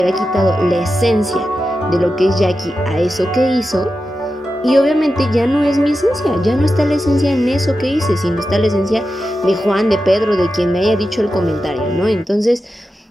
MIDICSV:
0, 0, Header, 1, 4, 480
1, 0, Start_track
1, 0, Tempo, 478469
1, 1812, Time_signature, 5, 2, 24, 8
1, 6604, Tempo, 472441
1, 12369, End_track
2, 0, Start_track
2, 0, Title_t, "Santur"
2, 0, Program_c, 0, 15
2, 0, Note_on_c, 0, 62, 77
2, 0, Note_on_c, 0, 64, 94
2, 0, Note_on_c, 0, 66, 100
2, 120, Note_off_c, 0, 66, 0
2, 124, Note_on_c, 0, 66, 101
2, 346, Note_off_c, 0, 64, 0
2, 350, Note_on_c, 0, 64, 93
2, 590, Note_off_c, 0, 62, 0
2, 594, Note_on_c, 0, 62, 73
2, 1272, Note_on_c, 0, 69, 75
2, 1325, Note_off_c, 0, 66, 0
2, 1329, Note_on_c, 0, 66, 100
2, 1579, Note_off_c, 0, 64, 0
2, 1583, Note_on_c, 0, 64, 83
2, 1813, Note_off_c, 0, 62, 0
2, 1817, Note_on_c, 0, 62, 78
2, 2704, Note_on_c, 0, 73, 58
2, 2764, Note_off_c, 0, 62, 0
2, 2771, Note_off_c, 0, 69, 0
2, 2775, Note_on_c, 0, 69, 77
2, 3252, Note_off_c, 0, 66, 0
2, 3256, Note_on_c, 0, 66, 79
2, 3727, Note_on_c, 0, 74, 88
2, 3787, Note_off_c, 0, 73, 0
2, 4456, Note_on_c, 0, 76, 96
2, 4693, Note_off_c, 0, 74, 0
2, 4697, Note_on_c, 0, 74, 95
2, 5071, Note_off_c, 0, 64, 0
2, 5174, Note_on_c, 0, 73, 93
2, 5234, Note_off_c, 0, 74, 0
2, 5655, Note_on_c, 0, 74, 81
2, 5710, Note_off_c, 0, 69, 0
2, 5715, Note_off_c, 0, 73, 0
2, 5719, Note_off_c, 0, 74, 0
2, 5723, Note_on_c, 0, 74, 66
2, 5797, Note_off_c, 0, 74, 0
2, 5801, Note_on_c, 0, 74, 79
2, 5866, Note_off_c, 0, 74, 0
2, 5870, Note_on_c, 0, 74, 61
2, 5932, Note_off_c, 0, 74, 0
2, 5936, Note_on_c, 0, 74, 81
2, 6005, Note_off_c, 0, 74, 0
2, 6009, Note_on_c, 0, 74, 67
2, 6130, Note_on_c, 0, 73, 79
2, 6191, Note_off_c, 0, 74, 0
2, 6193, Note_off_c, 0, 73, 0
2, 6197, Note_on_c, 0, 73, 59
2, 6270, Note_off_c, 0, 73, 0
2, 6274, Note_on_c, 0, 73, 73
2, 6337, Note_off_c, 0, 73, 0
2, 6341, Note_on_c, 0, 73, 59
2, 6410, Note_off_c, 0, 73, 0
2, 6414, Note_on_c, 0, 73, 65
2, 6481, Note_off_c, 0, 73, 0
2, 6485, Note_on_c, 0, 73, 62
2, 6532, Note_off_c, 0, 66, 0
2, 6610, Note_on_c, 0, 69, 67
2, 6677, Note_off_c, 0, 69, 0
2, 6681, Note_on_c, 0, 69, 49
2, 6749, Note_off_c, 0, 69, 0
2, 6753, Note_on_c, 0, 69, 56
2, 6760, Note_off_c, 0, 76, 0
2, 6821, Note_off_c, 0, 69, 0
2, 6825, Note_on_c, 0, 69, 41
2, 6892, Note_off_c, 0, 69, 0
2, 6896, Note_on_c, 0, 69, 45
2, 6966, Note_off_c, 0, 69, 0
2, 6970, Note_on_c, 0, 69, 47
2, 7040, Note_off_c, 0, 69, 0
2, 7044, Note_on_c, 0, 69, 50
2, 7112, Note_off_c, 0, 69, 0
2, 7116, Note_on_c, 0, 69, 47
2, 7185, Note_off_c, 0, 69, 0
2, 7189, Note_on_c, 0, 69, 51
2, 7814, Note_off_c, 0, 69, 0
2, 7818, Note_on_c, 0, 69, 74
2, 8051, Note_off_c, 0, 73, 0
2, 8056, Note_on_c, 0, 73, 96
2, 8423, Note_on_c, 0, 74, 102
2, 8484, Note_off_c, 0, 73, 0
2, 9264, Note_on_c, 0, 76, 97
2, 9498, Note_off_c, 0, 74, 0
2, 9502, Note_on_c, 0, 74, 90
2, 9985, Note_on_c, 0, 73, 89
2, 10046, Note_off_c, 0, 74, 0
2, 10055, Note_off_c, 0, 73, 0
2, 10059, Note_on_c, 0, 73, 68
2, 10132, Note_off_c, 0, 73, 0
2, 10136, Note_on_c, 0, 73, 72
2, 10202, Note_off_c, 0, 73, 0
2, 10206, Note_on_c, 0, 73, 56
2, 10280, Note_off_c, 0, 73, 0
2, 10284, Note_on_c, 0, 73, 70
2, 10348, Note_off_c, 0, 73, 0
2, 10352, Note_on_c, 0, 73, 58
2, 10469, Note_on_c, 0, 74, 93
2, 10530, Note_off_c, 0, 73, 0
2, 10791, Note_off_c, 0, 69, 0
2, 10939, Note_on_c, 0, 73, 78
2, 11000, Note_off_c, 0, 74, 0
2, 11185, Note_on_c, 0, 86, 31
2, 11222, Note_on_c, 0, 85, 33
2, 11257, Note_on_c, 0, 81, 41
2, 11284, Note_on_c, 0, 78, 40
2, 11316, Note_off_c, 0, 76, 0
2, 11320, Note_on_c, 0, 76, 42
2, 11348, Note_on_c, 0, 74, 44
2, 11374, Note_off_c, 0, 73, 0
2, 11378, Note_on_c, 0, 73, 52
2, 11407, Note_on_c, 0, 69, 68
2, 11409, Note_off_c, 0, 85, 0
2, 11439, Note_off_c, 0, 86, 0
2, 12359, Note_off_c, 0, 69, 0
2, 12369, Note_off_c, 0, 73, 0
2, 12369, Note_off_c, 0, 74, 0
2, 12369, Note_off_c, 0, 76, 0
2, 12369, Note_off_c, 0, 78, 0
2, 12369, Note_off_c, 0, 81, 0
2, 12369, End_track
3, 0, Start_track
3, 0, Title_t, "Tanpura"
3, 0, Program_c, 1, 104
3, 0, Note_on_c, 1, 38, 63
3, 0, Note_on_c, 1, 45, 66
3, 0, Note_on_c, 1, 50, 64
3, 321, Note_off_c, 1, 50, 0
3, 321, Note_on_c, 1, 50, 59
3, 896, Note_off_c, 1, 38, 0
3, 900, Note_on_c, 1, 38, 67
3, 1499, Note_off_c, 1, 45, 0
3, 1503, Note_on_c, 1, 45, 65
3, 1819, Note_off_c, 1, 45, 0
3, 1819, Note_on_c, 1, 45, 57
3, 2410, Note_off_c, 1, 50, 0
3, 2410, Note_on_c, 1, 50, 51
3, 2998, Note_off_c, 1, 50, 0
3, 2998, Note_on_c, 1, 50, 61
3, 3590, Note_off_c, 1, 38, 0
3, 3594, Note_on_c, 1, 38, 55
3, 4177, Note_off_c, 1, 45, 0
3, 4177, Note_on_c, 1, 45, 59
3, 4768, Note_off_c, 1, 50, 0
3, 4768, Note_on_c, 1, 50, 56
3, 5346, Note_off_c, 1, 50, 0
3, 5346, Note_on_c, 1, 50, 68
3, 5939, Note_off_c, 1, 38, 0
3, 5943, Note_on_c, 1, 38, 63
3, 6521, Note_off_c, 1, 45, 0
3, 6525, Note_on_c, 1, 45, 58
3, 7118, Note_off_c, 1, 50, 0
3, 7118, Note_on_c, 1, 50, 61
3, 7697, Note_off_c, 1, 50, 0
3, 7697, Note_on_c, 1, 50, 58
3, 8292, Note_off_c, 1, 38, 0
3, 8296, Note_on_c, 1, 38, 60
3, 8883, Note_off_c, 1, 45, 0
3, 8888, Note_on_c, 1, 45, 58
3, 9498, Note_off_c, 1, 50, 0
3, 9498, Note_on_c, 1, 50, 58
3, 10081, Note_off_c, 1, 50, 0
3, 10081, Note_on_c, 1, 50, 62
3, 10666, Note_off_c, 1, 38, 0
3, 10670, Note_on_c, 1, 38, 54
3, 11252, Note_off_c, 1, 45, 0
3, 11256, Note_on_c, 1, 45, 58
3, 11849, Note_off_c, 1, 50, 0
3, 11849, Note_on_c, 1, 50, 63
3, 12369, Note_off_c, 1, 38, 0
3, 12369, Note_off_c, 1, 45, 0
3, 12369, Note_off_c, 1, 50, 0
3, 12369, End_track
4, 0, Start_track
4, 0, Title_t, "Tabla"
4, 362, Note_on_c, 9, 60, 76
4, 362, Note_on_c, 9, 64, 74
4, 462, Note_off_c, 9, 60, 0
4, 462, Note_off_c, 9, 64, 0
4, 846, Note_on_c, 9, 60, 83
4, 846, Note_on_c, 9, 64, 78
4, 946, Note_off_c, 9, 60, 0
4, 946, Note_off_c, 9, 64, 0
4, 1091, Note_on_c, 9, 62, 63
4, 1191, Note_off_c, 9, 62, 0
4, 1331, Note_on_c, 9, 62, 74
4, 1432, Note_off_c, 9, 62, 0
4, 1453, Note_on_c, 9, 62, 64
4, 1553, Note_off_c, 9, 62, 0
4, 1571, Note_on_c, 9, 37, 54
4, 1671, Note_off_c, 9, 37, 0
4, 1687, Note_on_c, 9, 62, 60
4, 1788, Note_off_c, 9, 62, 0
4, 1812, Note_on_c, 9, 60, 90
4, 1812, Note_on_c, 9, 64, 88
4, 1912, Note_off_c, 9, 60, 0
4, 1912, Note_off_c, 9, 64, 0
4, 2290, Note_on_c, 9, 60, 72
4, 2290, Note_on_c, 9, 64, 69
4, 2391, Note_off_c, 9, 60, 0
4, 2391, Note_off_c, 9, 64, 0
4, 2772, Note_on_c, 9, 60, 77
4, 2772, Note_on_c, 9, 64, 69
4, 2872, Note_off_c, 9, 60, 0
4, 2872, Note_off_c, 9, 64, 0
4, 3014, Note_on_c, 9, 62, 57
4, 3115, Note_off_c, 9, 62, 0
4, 3138, Note_on_c, 9, 64, 50
4, 3239, Note_off_c, 9, 64, 0
4, 3255, Note_on_c, 9, 63, 78
4, 3255, Note_on_c, 9, 64, 67
4, 3356, Note_off_c, 9, 63, 0
4, 3356, Note_off_c, 9, 64, 0
4, 3738, Note_on_c, 9, 63, 73
4, 3738, Note_on_c, 9, 64, 66
4, 3838, Note_off_c, 9, 63, 0
4, 3838, Note_off_c, 9, 64, 0
4, 3976, Note_on_c, 9, 60, 55
4, 4077, Note_off_c, 9, 60, 0
4, 4093, Note_on_c, 9, 37, 62
4, 4193, Note_off_c, 9, 37, 0
4, 4210, Note_on_c, 9, 60, 75
4, 4310, Note_off_c, 9, 60, 0
4, 4695, Note_on_c, 9, 60, 79
4, 4795, Note_off_c, 9, 60, 0
4, 4931, Note_on_c, 9, 60, 61
4, 5031, Note_off_c, 9, 60, 0
4, 5173, Note_on_c, 9, 60, 76
4, 5173, Note_on_c, 9, 64, 70
4, 5273, Note_off_c, 9, 60, 0
4, 5273, Note_off_c, 9, 64, 0
4, 5411, Note_on_c, 9, 62, 55
4, 5511, Note_off_c, 9, 62, 0
4, 5529, Note_on_c, 9, 64, 54
4, 5629, Note_off_c, 9, 64, 0
4, 5649, Note_on_c, 9, 60, 80
4, 5649, Note_on_c, 9, 64, 67
4, 5749, Note_off_c, 9, 60, 0
4, 5749, Note_off_c, 9, 64, 0
4, 5888, Note_on_c, 9, 62, 61
4, 5988, Note_off_c, 9, 62, 0
4, 6127, Note_on_c, 9, 60, 65
4, 6127, Note_on_c, 9, 64, 63
4, 6227, Note_off_c, 9, 60, 0
4, 6227, Note_off_c, 9, 64, 0
4, 6362, Note_on_c, 9, 64, 50
4, 6463, Note_off_c, 9, 64, 0
4, 6600, Note_on_c, 9, 60, 95
4, 6600, Note_on_c, 9, 64, 89
4, 6701, Note_off_c, 9, 60, 0
4, 6701, Note_off_c, 9, 64, 0
4, 7085, Note_on_c, 9, 60, 69
4, 7085, Note_on_c, 9, 64, 69
4, 7187, Note_off_c, 9, 60, 0
4, 7187, Note_off_c, 9, 64, 0
4, 7322, Note_on_c, 9, 62, 55
4, 7424, Note_off_c, 9, 62, 0
4, 7448, Note_on_c, 9, 64, 52
4, 7550, Note_off_c, 9, 64, 0
4, 7566, Note_on_c, 9, 60, 74
4, 7566, Note_on_c, 9, 64, 68
4, 7668, Note_off_c, 9, 60, 0
4, 7668, Note_off_c, 9, 64, 0
4, 7809, Note_on_c, 9, 62, 59
4, 7910, Note_off_c, 9, 62, 0
4, 7926, Note_on_c, 9, 64, 51
4, 8027, Note_off_c, 9, 64, 0
4, 8044, Note_on_c, 9, 63, 75
4, 8044, Note_on_c, 9, 64, 68
4, 8145, Note_off_c, 9, 63, 0
4, 8145, Note_off_c, 9, 64, 0
4, 8287, Note_on_c, 9, 60, 60
4, 8389, Note_off_c, 9, 60, 0
4, 8409, Note_on_c, 9, 37, 61
4, 8511, Note_off_c, 9, 37, 0
4, 8531, Note_on_c, 9, 63, 78
4, 8531, Note_on_c, 9, 64, 65
4, 8633, Note_off_c, 9, 63, 0
4, 8633, Note_off_c, 9, 64, 0
4, 8777, Note_on_c, 9, 60, 51
4, 8878, Note_off_c, 9, 60, 0
4, 9017, Note_on_c, 9, 60, 72
4, 9118, Note_off_c, 9, 60, 0
4, 9491, Note_on_c, 9, 60, 79
4, 9593, Note_off_c, 9, 60, 0
4, 9973, Note_on_c, 9, 60, 82
4, 9973, Note_on_c, 9, 64, 69
4, 10075, Note_off_c, 9, 60, 0
4, 10075, Note_off_c, 9, 64, 0
4, 10455, Note_on_c, 9, 60, 80
4, 10455, Note_on_c, 9, 64, 70
4, 10556, Note_off_c, 9, 60, 0
4, 10556, Note_off_c, 9, 64, 0
4, 10691, Note_on_c, 9, 64, 54
4, 10793, Note_off_c, 9, 64, 0
4, 10931, Note_on_c, 9, 60, 72
4, 10931, Note_on_c, 9, 64, 66
4, 11033, Note_off_c, 9, 60, 0
4, 11033, Note_off_c, 9, 64, 0
4, 11172, Note_on_c, 9, 62, 54
4, 11274, Note_off_c, 9, 62, 0
4, 11411, Note_on_c, 9, 60, 86
4, 11411, Note_on_c, 9, 64, 85
4, 11512, Note_off_c, 9, 60, 0
4, 11512, Note_off_c, 9, 64, 0
4, 11886, Note_on_c, 9, 60, 83
4, 11886, Note_on_c, 9, 64, 68
4, 11988, Note_off_c, 9, 60, 0
4, 11988, Note_off_c, 9, 64, 0
4, 12126, Note_on_c, 9, 64, 51
4, 12227, Note_off_c, 9, 64, 0
4, 12369, End_track
0, 0, End_of_file